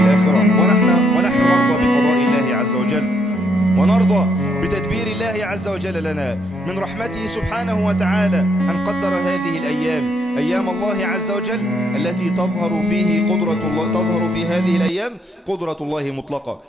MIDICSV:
0, 0, Header, 1, 2, 480
1, 0, Start_track
1, 0, Key_signature, 3, "minor"
1, 0, Tempo, 936037
1, 662, Tempo, 981997
1, 1142, Tempo, 1056338
1, 1618, Time_signature, 4, 2, 24, 8
1, 4022, Tempo, 981997
1, 5462, Tempo, 958466
1, 7129, End_track
2, 0, Start_track
2, 0, Title_t, "Cello"
2, 0, Program_c, 0, 42
2, 0, Note_on_c, 0, 45, 93
2, 0, Note_on_c, 0, 54, 102
2, 159, Note_off_c, 0, 45, 0
2, 177, Note_on_c, 0, 57, 98
2, 179, Note_off_c, 0, 54, 0
2, 212, Note_off_c, 0, 57, 0
2, 214, Note_on_c, 0, 56, 84
2, 247, Note_on_c, 0, 57, 102
2, 248, Note_off_c, 0, 56, 0
2, 418, Note_on_c, 0, 59, 88
2, 419, Note_off_c, 0, 57, 0
2, 658, Note_on_c, 0, 47, 70
2, 661, Note_off_c, 0, 59, 0
2, 662, Note_on_c, 0, 61, 100
2, 880, Note_off_c, 0, 47, 0
2, 894, Note_on_c, 0, 59, 96
2, 898, Note_off_c, 0, 61, 0
2, 1135, Note_off_c, 0, 59, 0
2, 1136, Note_on_c, 0, 57, 79
2, 1370, Note_on_c, 0, 56, 72
2, 1373, Note_off_c, 0, 57, 0
2, 1610, Note_off_c, 0, 56, 0
2, 1620, Note_on_c, 0, 42, 59
2, 1621, Note_on_c, 0, 54, 77
2, 2086, Note_off_c, 0, 42, 0
2, 2104, Note_on_c, 0, 49, 64
2, 2105, Note_off_c, 0, 54, 0
2, 2342, Note_off_c, 0, 49, 0
2, 2349, Note_on_c, 0, 45, 61
2, 2590, Note_on_c, 0, 42, 51
2, 2591, Note_off_c, 0, 45, 0
2, 3058, Note_off_c, 0, 42, 0
2, 3072, Note_on_c, 0, 49, 51
2, 3293, Note_off_c, 0, 49, 0
2, 3307, Note_on_c, 0, 52, 59
2, 3541, Note_on_c, 0, 42, 48
2, 3541, Note_on_c, 0, 54, 61
2, 3544, Note_off_c, 0, 52, 0
2, 3999, Note_off_c, 0, 42, 0
2, 4015, Note_on_c, 0, 61, 69
2, 4018, Note_off_c, 0, 54, 0
2, 4496, Note_on_c, 0, 59, 69
2, 4498, Note_off_c, 0, 61, 0
2, 4968, Note_off_c, 0, 59, 0
2, 4974, Note_on_c, 0, 57, 68
2, 5456, Note_off_c, 0, 57, 0
2, 5459, Note_on_c, 0, 56, 63
2, 5461, Note_on_c, 0, 47, 57
2, 5685, Note_off_c, 0, 47, 0
2, 5696, Note_off_c, 0, 56, 0
2, 5704, Note_on_c, 0, 54, 71
2, 5942, Note_off_c, 0, 54, 0
2, 5944, Note_on_c, 0, 56, 83
2, 6415, Note_off_c, 0, 56, 0
2, 6421, Note_on_c, 0, 45, 62
2, 6424, Note_on_c, 0, 57, 69
2, 6879, Note_off_c, 0, 45, 0
2, 6891, Note_off_c, 0, 57, 0
2, 6907, Note_on_c, 0, 54, 76
2, 7129, Note_off_c, 0, 54, 0
2, 7129, End_track
0, 0, End_of_file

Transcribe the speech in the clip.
الآخرة. ونحن, ونحن نرضى بقضاء الله عز وجل. ونرضى بتدبير الله عز وجل لنا من رحمته سبحانه وتعالى أن قدر هذه الأيام أيام الله عز وجل التي تظهر فيه قدرة الله تظهر في هذه الأيام قدرة الله مطلقة.